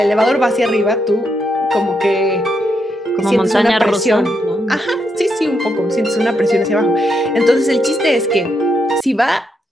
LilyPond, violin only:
\new Staff \with { instrumentName = "Violin" } { \time 3/4 \key g \minor \tempo 4 = 100 r16 c'''16 r8 ees'''16 r4. bes''16 | r16 bes''16 r8 d'''16 r4. a''16 | r16 bes''16 r8 d'''16 r4. a''16 | \key g \phrygian r16 c'''16 r8 f'''16 g''16 r16 f''16 r8. bes''16 |
r16 c'''16 r8 f'''16 g''16 r16 f''16 r8. bes''16 | }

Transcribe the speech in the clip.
elevador va hacia arriba, tú como que como montaña presión. Ajá, sí, sí, un poco, sientes una presión hacia abajo. Entonces, el chiste es que si va